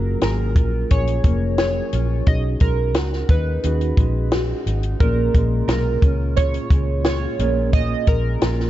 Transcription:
Already playing: fingered electric bass F#1, nylon-string guitar F#3 A#3, tine electric piano A#3 C#4 F4 G#4, synth keys A#4
0.21 fingered electric bass G#1, nylon-string guitar G#4, synth keys A#4, snare, closed hi-hat
0.56 fingered electric bass A#1, nylon-string guitar F4, kick, closed hi-hat
0.90 fingered electric bass A#1, tine electric piano A#3 C#4 F4 G#4, nylon-string guitar G#4, synth keys C#5, kick, closed hi-hat
1.07 closed hi-hat
1.24 fingered electric bass F1, nylon-string guitar A#3, kick, closed hi-hat
1.58 nylon-string guitar G#4, synth keys C#5, snare, closed hi-hat
1.93 fingered electric bass A#1, nylon-string guitar F4, closed hi-hat
2.26 fingered electric bass B1, tine electric piano C#4 D#4 F#4 G#4, synth keys D#5, kick, closed hi-hat
2.60 fingered electric bass B1, nylon-string guitar G#3, synth keys A#4, kick, closed hi-hat
2.94 fingered electric bass C#2, nylon-string guitar F#4, snare, closed hi-hat
3.13 snare
3.29 fingered electric bass D#2, nylon-string guitar D#4, synth keys B4, kick, closed hi-hat
3.63 fingered electric bass D#2, tine electric piano C#4 D#4 F#4 G#4, nylon-string guitar F#4, closed hi-hat
3.81 closed hi-hat
3.97 fingered electric bass A#1, nylon-string guitar G#3, kick, closed hi-hat
4.31 nylon-string guitar F#4, snare, closed hi-hat
4.66 fingered electric bass G#1, nylon-string guitar D#4, closed hi-hat
4.83 closed hi-hat
5.00 fingered electric bass A#1, nylon-string guitar A#2, tine electric piano A#3 C#4 F4 G#4, synth keys A#4, kick, closed hi-hat
5.34 fingered electric bass A#1, nylon-string guitar G#3, kick, closed hi-hat
5.68 fingered electric bass B1, nylon-string guitar F4, synth keys A#4, snare, closed hi-hat
6.02 fingered electric bass C#2, nylon-string guitar C#4, kick, closed hi-hat
6.36 tine electric piano A#3 C#4 F4 G#4, nylon-string guitar F4, synth keys C#5, kick, closed hi-hat
6.54 closed hi-hat
6.70 fingered electric bass C#2, nylon-string guitar G#3, kick, closed hi-hat
7.04 nylon-string guitar F4, synth keys C#5, snare, closed hi-hat
7.39 fingered electric bass A#1, nylon-string guitar A#2, tine electric piano A#3 C#4 F4 G#4, closed hi-hat
7.73 nylon-string guitar A#2, synth keys D#5, kick, closed hi-hat
8.07 fingered electric bass A#1, nylon-string guitar G#3, synth keys A#4, kick, closed hi-hat
8.41 fingered electric bass A#1, nylon-string guitar F4, snare, closed hi-hat
8.60 snare

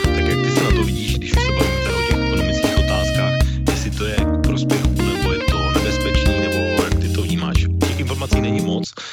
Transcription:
Already playing: lead electric guitar G4
0.04 fingered electric bass D#2, reed electric piano A#3 D4 F4, kick, closed hi-hat
0.30 fingered electric bass C3, closed hi-hat
0.56 snare, closed hi-hat
0.70 fingered electric bass C2, kick
0.82 open hi-hat
1.08 fingered electric bass C2, closed hi-hat
1.34 fingered electric bass C2, lead electric guitar C5, kick, closed hi-hat
1.59 snare, closed hi-hat
1.85 open hi-hat
1.90 lead electric guitar A#4
2.10 fingered electric bass C2, reed electric piano A#3 C4 D#4, kick, closed hi-hat
2.15 lead electric guitar A#4
2.37 lead electric guitar D#5, closed hi-hat
2.63 muted fingered electric bass stroke, snare, closed hi-hat
2.77 fingered electric bass C2, kick
2.89 open hi-hat
3.15 fingered electric bass C3, closed hi-hat
3.41 fingered electric bass C2, kick, closed hi-hat
3.67 snare, closed hi-hat
3.92 open hi-hat
4.18 fingered electric bass D#2, reed electric piano A#3 D4 D#4, kick, closed hi-hat
4.44 fingered electric bass C3, kick, closed hi-hat
4.70 snare, closed hi-hat
4.84 fingered electric bass C2, kick
4.96 open hi-hat
5.00 lead electric guitar F4
5.15 lead electric guitar G4
5.22 fingered electric bass C2, lead electric guitar A#4, closed hi-hat
5.40 lead electric guitar C5
5.48 fingered electric bass C2, lead electric guitar D#5, kick, closed hi-hat
5.74 reed electric piano A#3 D4 D#4, snare, closed hi-hat
5.79 lead electric guitar C5
6.01 closed hi-hat
6.15 kick
6.26 fingered electric bass F2, reed electric piano G#3 D#4 G4, kick, closed hi-hat
6.52 closed hi-hat
6.77 muted fingered electric bass stroke, snare, closed hi-hat
6.92 fingered electric bass F2, kick
7.04 open hi-hat
7.29 fingered electric bass F3, closed hi-hat
7.55 fingered electric bass F2, kick, closed hi-hat
7.81 snare, closed hi-hat
8.07 open hi-hat
8.32 fingered electric bass G#2, reed electric piano G#3 D#4 G4, kick, closed hi-hat
8.58 fingered electric bass F3, closed hi-hat

